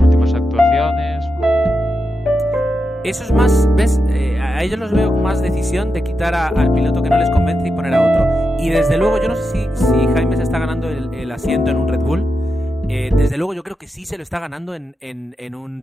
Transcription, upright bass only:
0, 0, Header, 1, 3, 480
1, 0, Start_track
1, 0, Time_signature, 4, 2, 24, 8
1, 0, Key_signature, -1, "minor"
1, 0, Tempo, 827586
1, 1918, Tempo, 813008
1, 5758, Tempo, 826446
1, 7787, End_track
2, 0, Start_track
2, 0, Title_t, "Upright bass"
2, 0, Program_c, 0, 32
2, 0, Note_on_c, 0, 38, 57
2, 934, Note_off_c, 0, 38, 0
2, 958, Note_on_c, 0, 33, 58
2, 1893, Note_off_c, 0, 33, 0
2, 1910, Note_on_c, 0, 36, 60
2, 2698, Note_off_c, 0, 36, 0
2, 2728, Note_on_c, 0, 42, 50
2, 2870, Note_off_c, 0, 42, 0
2, 2885, Note_on_c, 0, 35, 64
2, 3813, Note_off_c, 0, 35, 0
2, 3838, Note_on_c, 0, 34, 68
2, 4289, Note_off_c, 0, 34, 0
2, 4310, Note_on_c, 0, 41, 58
2, 4768, Note_off_c, 0, 41, 0
2, 4795, Note_on_c, 0, 29, 63
2, 5415, Note_off_c, 0, 29, 0
2, 5440, Note_on_c, 0, 33, 44
2, 5588, Note_off_c, 0, 33, 0
2, 5600, Note_on_c, 0, 31, 52
2, 5748, Note_off_c, 0, 31, 0
2, 5754, Note_on_c, 0, 33, 62
2, 6534, Note_off_c, 0, 33, 0
2, 6706, Note_on_c, 0, 38, 61
2, 7495, Note_off_c, 0, 38, 0
2, 7514, Note_on_c, 0, 32, 46
2, 7662, Note_off_c, 0, 32, 0
2, 7671, Note_on_c, 0, 31, 59
2, 7787, Note_off_c, 0, 31, 0
2, 7787, End_track
3, 0, Start_track
3, 0, Title_t, "Muted upright bass strokes"
3, 6557, Note_on_c, 9, 29, 27
3, 6615, Note_off_c, 9, 29, 0
3, 7787, End_track
0, 0, End_of_file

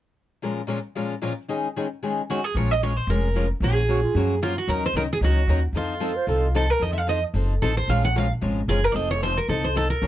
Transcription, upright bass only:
0, 0, Header, 1, 2, 480
1, 0, Start_track
1, 0, Key_signature, -5, "minor"
1, 0, Tempo, 266785
1, 741, Time_signature, 4, 2, 24, 8
1, 18120, End_track
2, 0, Start_track
2, 0, Title_t, "Upright bass"
2, 0, Program_c, 0, 32
2, 4579, Note_on_c, 0, 34, 70
2, 5349, Note_off_c, 0, 34, 0
2, 5526, Note_on_c, 0, 29, 78
2, 6300, Note_off_c, 0, 29, 0
2, 6484, Note_on_c, 0, 34, 78
2, 7259, Note_off_c, 0, 34, 0
2, 7458, Note_on_c, 0, 42, 75
2, 8228, Note_off_c, 0, 42, 0
2, 8413, Note_on_c, 0, 39, 76
2, 8801, Note_off_c, 0, 39, 0
2, 8873, Note_on_c, 0, 36, 66
2, 9294, Note_off_c, 0, 36, 0
2, 9370, Note_on_c, 0, 37, 81
2, 9784, Note_off_c, 0, 37, 0
2, 9848, Note_on_c, 0, 39, 75
2, 10262, Note_off_c, 0, 39, 0
2, 10304, Note_on_c, 0, 41, 68
2, 11088, Note_off_c, 0, 41, 0
2, 11281, Note_on_c, 0, 36, 71
2, 12058, Note_off_c, 0, 36, 0
2, 12230, Note_on_c, 0, 41, 67
2, 13011, Note_off_c, 0, 41, 0
2, 13201, Note_on_c, 0, 30, 80
2, 13618, Note_off_c, 0, 30, 0
2, 13709, Note_on_c, 0, 33, 72
2, 14114, Note_off_c, 0, 33, 0
2, 14171, Note_on_c, 0, 34, 77
2, 14944, Note_off_c, 0, 34, 0
2, 15151, Note_on_c, 0, 32, 84
2, 15556, Note_off_c, 0, 32, 0
2, 15619, Note_on_c, 0, 30, 73
2, 16029, Note_off_c, 0, 30, 0
2, 16089, Note_on_c, 0, 29, 79
2, 16863, Note_off_c, 0, 29, 0
2, 17066, Note_on_c, 0, 36, 81
2, 17834, Note_off_c, 0, 36, 0
2, 18023, Note_on_c, 0, 34, 81
2, 18120, Note_off_c, 0, 34, 0
2, 18120, End_track
0, 0, End_of_file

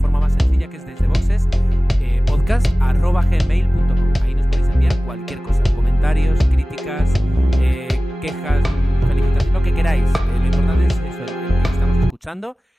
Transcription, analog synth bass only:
0, 0, Header, 1, 2, 480
1, 0, Start_track
1, 0, Key_signature, -4, "minor"
1, 0, Tempo, 750000
1, 1216, Time_signature, 4, 2, 24, 8
1, 7746, End_track
2, 0, Start_track
2, 0, Title_t, "Analog synth bass"
2, 0, Program_c, 0, 38
2, 0, Note_on_c, 0, 29, 86
2, 236, Note_off_c, 0, 29, 0
2, 256, Note_on_c, 0, 36, 88
2, 379, Note_off_c, 0, 36, 0
2, 636, Note_on_c, 0, 29, 88
2, 957, Note_off_c, 0, 29, 0
2, 975, Note_on_c, 0, 29, 90
2, 1568, Note_off_c, 0, 29, 0
2, 1594, Note_on_c, 0, 29, 89
2, 2396, Note_off_c, 0, 29, 0
2, 2417, Note_on_c, 0, 29, 88
2, 3009, Note_off_c, 0, 29, 0
2, 3036, Note_on_c, 0, 36, 76
2, 3124, Note_off_c, 0, 36, 0
2, 3514, Note_on_c, 0, 29, 92
2, 4076, Note_off_c, 0, 29, 0
2, 4097, Note_on_c, 0, 36, 84
2, 4219, Note_off_c, 0, 36, 0
2, 4474, Note_on_c, 0, 29, 82
2, 4574, Note_off_c, 0, 29, 0
2, 4578, Note_on_c, 0, 32, 87
2, 4700, Note_off_c, 0, 32, 0
2, 4714, Note_on_c, 0, 36, 101
2, 4803, Note_off_c, 0, 36, 0
2, 4814, Note_on_c, 0, 36, 79
2, 4938, Note_off_c, 0, 36, 0
2, 5435, Note_on_c, 0, 29, 90
2, 6236, Note_off_c, 0, 29, 0
2, 6257, Note_on_c, 0, 29, 88
2, 6849, Note_off_c, 0, 29, 0
2, 6877, Note_on_c, 0, 36, 76
2, 6965, Note_off_c, 0, 36, 0
2, 7356, Note_on_c, 0, 29, 93
2, 7746, Note_off_c, 0, 29, 0
2, 7746, End_track
0, 0, End_of_file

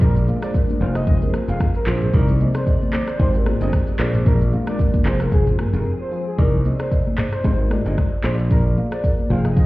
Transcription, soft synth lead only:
0, 0, Header, 1, 2, 480
1, 0, Start_track
1, 0, Tempo, 530973
1, 11, Time_signature, 4, 2, 24, 8
1, 8732, End_track
2, 0, Start_track
2, 0, Title_t, "Soft synth lead"
2, 0, Program_c, 0, 80
2, 14, Note_on_c, 0, 70, 104
2, 125, Note_off_c, 0, 70, 0
2, 384, Note_on_c, 0, 74, 81
2, 475, Note_off_c, 0, 74, 0
2, 733, Note_on_c, 0, 77, 85
2, 844, Note_off_c, 0, 77, 0
2, 863, Note_on_c, 0, 75, 77
2, 955, Note_off_c, 0, 75, 0
2, 969, Note_on_c, 0, 75, 91
2, 1082, Note_off_c, 0, 75, 0
2, 1343, Note_on_c, 0, 77, 74
2, 1434, Note_off_c, 0, 77, 0
2, 1585, Note_on_c, 0, 70, 72
2, 1676, Note_off_c, 0, 70, 0
2, 1824, Note_on_c, 0, 72, 76
2, 1915, Note_off_c, 0, 72, 0
2, 1932, Note_on_c, 0, 70, 106
2, 2044, Note_off_c, 0, 70, 0
2, 2305, Note_on_c, 0, 72, 83
2, 2396, Note_off_c, 0, 72, 0
2, 2652, Note_on_c, 0, 74, 90
2, 2764, Note_off_c, 0, 74, 0
2, 2785, Note_on_c, 0, 72, 89
2, 2876, Note_off_c, 0, 72, 0
2, 2895, Note_on_c, 0, 72, 92
2, 3005, Note_off_c, 0, 72, 0
2, 3265, Note_on_c, 0, 75, 79
2, 3356, Note_off_c, 0, 75, 0
2, 3615, Note_on_c, 0, 72, 77
2, 3725, Note_off_c, 0, 72, 0
2, 3856, Note_on_c, 0, 70, 104
2, 3966, Note_off_c, 0, 70, 0
2, 4228, Note_on_c, 0, 74, 81
2, 4318, Note_off_c, 0, 74, 0
2, 4574, Note_on_c, 0, 72, 83
2, 4685, Note_off_c, 0, 72, 0
2, 4705, Note_on_c, 0, 70, 72
2, 4796, Note_off_c, 0, 70, 0
2, 4816, Note_on_c, 0, 68, 90
2, 4926, Note_off_c, 0, 68, 0
2, 5190, Note_on_c, 0, 70, 75
2, 5279, Note_off_c, 0, 70, 0
2, 5429, Note_on_c, 0, 72, 72
2, 5518, Note_off_c, 0, 72, 0
2, 5669, Note_on_c, 0, 68, 75
2, 5758, Note_off_c, 0, 68, 0
2, 5775, Note_on_c, 0, 70, 103
2, 5886, Note_off_c, 0, 70, 0
2, 6150, Note_on_c, 0, 72, 82
2, 6239, Note_off_c, 0, 72, 0
2, 6494, Note_on_c, 0, 74, 89
2, 6605, Note_off_c, 0, 74, 0
2, 6628, Note_on_c, 0, 72, 89
2, 6718, Note_off_c, 0, 72, 0
2, 6735, Note_on_c, 0, 72, 94
2, 6846, Note_off_c, 0, 72, 0
2, 7108, Note_on_c, 0, 75, 72
2, 7197, Note_off_c, 0, 75, 0
2, 7454, Note_on_c, 0, 72, 77
2, 7565, Note_off_c, 0, 72, 0
2, 7695, Note_on_c, 0, 70, 97
2, 7806, Note_off_c, 0, 70, 0
2, 8067, Note_on_c, 0, 74, 75
2, 8157, Note_off_c, 0, 74, 0
2, 8415, Note_on_c, 0, 77, 82
2, 8525, Note_off_c, 0, 77, 0
2, 8544, Note_on_c, 0, 75, 72
2, 8635, Note_off_c, 0, 75, 0
2, 8654, Note_on_c, 0, 75, 91
2, 8732, Note_off_c, 0, 75, 0
2, 8732, End_track
0, 0, End_of_file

